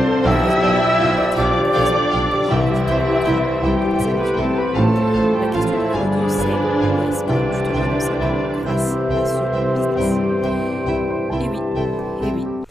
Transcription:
Already playing: grand piano C2 D4 F4 A4 B4 D5, french horn section F3 D4, bassoon F3, cello section C4, viola section C5, clarinet D5, cor anglais A5, violin section C6
0.08 grand piano A4
0.25 double bass section B1, grand piano B1, tuba B1, bassoon F3, french horn section F3 G4, cello section E4, clarinet D5, viola section E5, violin section F5 G5 E6, cor anglais G5, flute E6
0.44 grand piano G4
0.62 tuba B1, double bass section B1, grand piano D5, violin section F5 G5
0.81 grand piano G4
1.01 tuba B1, double bass section B1, grand piano F4, violin section F5 G5
1.18 grand piano D5
1.36 tuba B1, double bass section B1, french horn section F3 G4, bassoon F3, cello section D4, grand piano F4, viola section D5, clarinet D5, violin section F5 G5 D6, cor anglais G5, flute D6
1.59 grand piano G4
1.74 tuba B1, double bass section B1, grand piano A4, violin section F5 G5
1.96 grand piano G4
2.12 tuba B1, double bass section B1, grand piano D4, violin section F5 G5
2.33 grand piano G4
2.49 tuba C2, grand piano C2, double bass section C2, bassoon E3, french horn section E3 G4, cello section E3, viola section E4, cor anglais C5, flute E5, violin section E5 G5, clarinet G5
2.71 grand piano G4
2.88 tuba C2, double bass section C2, grand piano C5, violin section E5 G5
3.09 grand piano G4
3.25 tuba C2, double bass section C2, grand piano E4, violin section E5 G5
3.45 grand piano C5
3.62 tuba C2, double bass section C2, bassoon E3, french horn section E3 G4, cello section G3, grand piano E4, viola section G4, cor anglais C5, violin section E5 G5, clarinet G5, flute G5
3.84 grand piano G4
3.99 double bass section C2, tuba C2, violin section E5 G5
4.04 grand piano A4
4.18 cello section B3, grand piano G4, viola section B4, flute B5, violin section B5
4.36 tuba C2, double bass section C2, cello section A3, viola section A4, violin section E5 G5 A5, flute A5
4.41 grand piano C4
4.56 cello section B3, grand piano G4, viola section B4, violin section B5, flute B5
4.74 tuba A1, double bass section A1, grand piano A2, bassoon F3, french horn section F3 A4, cello section A3, viola section A4, cor anglais C5, violin section F5 A5, flute A5, clarinet A5
4.98 grand piano A4
5.14 double bass section A1, tuba A1, grand piano C5, violin section F5 A5
5.34 cello section G3, viola section G4, grand piano A4, violin section G5, flute G5
5.54 tuba A1, double bass section A1, cello section F3, viola section F4, grand piano F4, flute F5, violin section F5 A5
5.73 cello section E3, viola section E4, violin section E5, flute E5
5.77 grand piano C5
5.94 double bass section G1, tuba G1, cello section D3, french horn section F3 G#4, bassoon F3, viola section D4, cor anglais B4, flute D5, violin section D5 F5 G#5, clarinet G#5
5.98 grand piano G2
6.21 grand piano G#4
6.38 tuba G1, double bass section G1, grand piano B4, violin section F5 G#5
6.64 grand piano G#4
6.81 double bass section G1, tuba G1, grand piano F4, violin section F5 G#5
7.07 grand piano B4
7.26 tuba C2, double bass section C2, grand piano C2, cello section D3, french horn section E3 G4, bassoon E3, viola section D4, cor anglais C5, flute D5, violin section D5 E5 G5, clarinet G5
7.53 grand piano G4
7.73 tuba C2, double bass section C2, grand piano C5, violin section E5 G5
8.00 grand piano G4
8.19 tuba C2, double bass section C2, grand piano E4, violin section E5 G5
8.45 grand piano C5
8.64 double bass section C2, tuba C2, cello section C3, bassoon E3, french horn section E3 G4, viola section C4, flute C5, cor anglais C5, violin section C5 E5 G5, clarinet E5
8.69 grand piano E4
8.91 grand piano G4
9.08 tuba C2, double bass section C2, violin section E5 G5
9.13 grand piano A4
9.34 grand piano G4
9.52 tuba C2, double bass section C2, grand piano C4, violin section E5 G5
9.77 grand piano G4
9.96 tuba C2, double bass section C2, grand piano G2, violin section E5 G5, clarinet G5
10.23 grand piano G4
10.41 tuba C2, double bass section C2, grand piano C5, violin section E5 G5
10.68 grand piano G4
10.85 double bass section C2, tuba C2, grand piano E4, violin section E5 G5
11.10 grand piano C5
11.30 tuba C2, double bass section C2, grand piano E4, violin section E5 G5, clarinet A5
11.55 grand piano G4
11.74 tuba C2, double bass section C2, grand piano A4, violin section E5 G5
11.99 grand piano G4
12.20 double bass section C2, tuba C2, grand piano C4, violin section E5 G5
12.46 grand piano G4

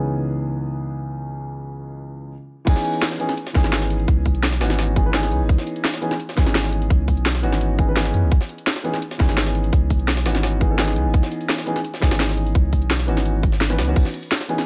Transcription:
Already playing: grand piano C#2 E3 B3 C#4 D#4 G#4
2.65 sub bass C#2, grand piano E3 B3 C#4 D#4 G#4, kick, closed hi-hat, crash
2.76 snare
2.85 closed hi-hat
2.94 closed hi-hat
3.02 snare, closed hi-hat, open hi-hat
3.11 snare
3.19 grand piano E3 B3 C#4 D#4 G#4, closed hi-hat
3.29 snare
3.37 closed hi-hat
3.47 snare
3.53 sub bass C#2, grand piano E3 B3 C#4 D#4 G#4, kick, snare, closed hi-hat
3.64 sub bass G#1, snare
3.73 snare, closed hi-hat
3.82 snare, closed hi-hat
3.90 closed hi-hat
4.00 closed hi-hat
4.08 sub bass C#2, kick, closed hi-hat
4.26 kick, closed hi-hat
4.35 sub bass B1, closed hi-hat
4.43 snare, closed hi-hat
4.52 snare
4.60 sub bass G#1, grand piano E3 B3 C#4 D#4 F#4, snare, closed hi-hat, open hi-hat
4.70 snare
4.78 snare, closed hi-hat, open hi-hat
4.95 grand piano E3 B3 C#4 D#4 G#4, kick, closed hi-hat
5.04 grand piano E3 B3 C#4 D#4 B4
5.12 grand piano E3 B3 C#4 D#4 G#4, snare, closed hi-hat
5.23 snare, closed hi-hat
5.32 sub bass C#2, closed hi-hat
5.41 sub bass G#1
5.49 sub bass C#2, kick, closed hi-hat
5.58 snare
5.67 closed hi-hat
5.76 closed hi-hat
5.84 snare, closed hi-hat, open hi-hat
5.94 snare
6.01 grand piano E3 B3 C#4 D#4 G#4, closed hi-hat
6.11 snare
6.20 closed hi-hat
6.29 snare
6.35 sub bass C#2, grand piano E3 B3 C#4 D#4 G#4, kick, snare, closed hi-hat
6.46 sub bass G#1, snare
6.55 snare, closed hi-hat
6.64 snare, closed hi-hat
6.73 closed hi-hat
6.82 closed hi-hat
6.90 sub bass C#2, kick, closed hi-hat
7.08 kick, closed hi-hat
7.17 sub bass B1, closed hi-hat
7.26 snare, closed hi-hat
7.35 snare
7.42 sub bass G#1, grand piano E3 B3 C#4 D#4 F#4, closed hi-hat
7.52 snare
7.61 closed hi-hat
7.78 grand piano E3 B3 C#4 D#4 G#4, kick, closed hi-hat
7.87 grand piano E3 B3 C#4 D#4 B4
7.95 grand piano E3 B3 C#4 D#4 G#4, snare, closed hi-hat
8.05 snare, closed hi-hat
8.14 sub bass F#2, closed hi-hat
8.23 sub bass C#2
8.32 sub bass C#2, kick, closed hi-hat
8.41 snare
8.49 closed hi-hat
8.58 closed hi-hat
8.67 snare, closed hi-hat, open hi-hat
8.76 snare
8.83 grand piano E3 B3 C#4 D#4 G#4, closed hi-hat
8.94 snare
9.02 closed hi-hat
9.11 snare
9.18 sub bass C#2, grand piano E3 B3 C#4 D#4 G#4, kick, snare, closed hi-hat
9.29 sub bass G#1, snare
9.37 snare, closed hi-hat
9.46 snare, closed hi-hat
9.55 closed hi-hat
9.64 closed hi-hat
9.73 sub bass C#2, kick, closed hi-hat
9.90 kick, closed hi-hat
9.99 sub bass B1, closed hi-hat
10.08 snare, closed hi-hat
10.17 snare
10.25 sub bass G#1, grand piano E3 B3 C#4 D#4 F#4, snare, closed hi-hat, open hi-hat
10.35 snare
10.43 snare, closed hi-hat, open hi-hat
10.60 grand piano E3 B3 C#4 D#4 G#4, kick, closed hi-hat
10.69 grand piano E3 B3 C#4 D#4 A4
10.77 grand piano E3 B3 C#4 D#4 G#4, snare, closed hi-hat
10.88 snare, closed hi-hat
10.96 sub bass C#2, closed hi-hat
11.05 sub bass G#1
11.14 sub bass C#2, kick, closed hi-hat
11.23 snare
11.32 closed hi-hat
11.41 closed hi-hat
11.49 snare, closed hi-hat, open hi-hat
11.58 snare
11.66 grand piano E3 B3 C#4 D#4 G#4, closed hi-hat
11.76 snare
11.84 closed hi-hat
11.94 snare
12.00 sub bass C#2, grand piano E3 B3 C#4 D#4 G#4, kick, snare, closed hi-hat, open hi-hat
12.11 sub bass G#1, snare, open hi-hat
12.20 snare, closed hi-hat
12.29 snare, closed hi-hat
12.37 closed hi-hat
12.47 closed hi-hat
12.55 sub bass C#2, kick, closed hi-hat
12.73 kick, closed hi-hat
12.82 sub bass B1, closed hi-hat
12.90 snare, closed hi-hat
12.99 snare
13.07 sub bass G#1, grand piano E3 B3 C#4 D#4 F#4, closed hi-hat
13.17 snare, closed hi-hat
13.26 closed hi-hat
13.43 kick, closed hi-hat
13.52 snare, closed hi-hat
13.61 snare, closed hi-hat
13.69 grand piano E3 B3 C#4 D#4 B4, snare, closed hi-hat
13.78 sub bass C#2, snare, closed hi-hat, open hi-hat
13.87 grand piano E3 B3 C#4 D#4 F#4
13.96 sub bass C#2, kick, closed hi-hat, crash
14.05 snare
14.14 closed hi-hat
14.23 closed hi-hat
14.31 snare, closed hi-hat, open hi-hat
14.41 snare
14.48 grand piano E3 B3 C#4 D#4 G#4, closed hi-hat
14.58 snare

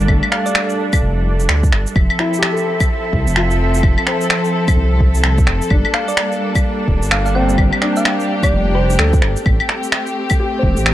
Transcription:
Already playing: string section G3 D4 A4, felt piano A#3 D4
0.08 detuned saw bass G1, felt piano A3, kick, claves
0.23 claves
0.32 synth pluck F5, finger snap
0.46 synth pluck D5, shaker
0.55 finger snap
0.70 shaker
0.93 kick, claves, shaker
1.02 detuned saw bass F1
1.40 shaker
1.49 detuned saw bass D2, finger snap
1.63 kick, shaker
1.72 detuned saw bass G1, finger snap
1.87 shaker
1.96 detuned saw bass F1, string section F3 C4 A4 E5, kick, claves
2.10 claves
2.19 felt piano E4, finger snap
2.34 shaker
2.39 felt piano G4, finger snap
2.53 felt piano A4
2.57 shaker
2.80 kick, claves, shaker
3.13 detuned saw bass C2, kick
3.27 detuned saw bass F1, shaker
3.36 felt piano F4, finger snap
3.51 shaker
3.74 shaker
3.83 detuned saw bass F1, kick, claves
3.98 claves
4.07 felt piano C4, finger snap
4.21 shaker
4.30 finger snap
4.45 shaker
4.68 kick, claves, shaker
4.76 detuned saw bass C2
5.00 kick
5.15 shaker
5.24 detuned saw bass C2, finger snap
5.38 kick, shaker
5.47 detuned saw bass F1, finger snap
5.62 shaker
5.70 detuned saw bass G1, string section G3 A#3 D4, felt piano D4, kick, claves
5.85 claves
5.94 synth pluck F5, finger snap
6.08 synth pluck D5, shaker
6.17 finger snap
6.32 shaker
6.55 kick, claves, shaker
6.88 detuned saw bass D1, kick
7.02 detuned saw bass G1, shaker
7.11 synth pluck F5, finger snap
7.26 synth pluck F5, shaker
7.35 felt piano C4, synth pluck G5
7.49 shaker
7.57 detuned saw bass G1, string section G4, kick, claves
7.73 claves
7.82 felt piano D4, finger snap
7.96 synth pluck F5, shaker
8.05 finger snap
8.20 shaker
8.43 synth pluck D5, kick, claves, shaker
8.52 detuned saw bass F1
8.75 synth pluck C5
8.90 shaker
8.99 detuned saw bass D2, felt piano A4, finger snap
9.13 kick, shaker
9.22 detuned saw bass G1, finger snap
9.36 shaker
9.46 detuned saw bass A1, string section A3 C4 G4, kick, claves
9.60 claves
9.69 finger snap
9.83 shaker
9.92 finger snap
10.07 shaker
10.30 kick, claves, shaker
10.40 felt piano G4
10.59 felt piano C5
10.63 detuned saw bass E1, kick
10.77 detuned saw bass A1, shaker
10.86 finger snap

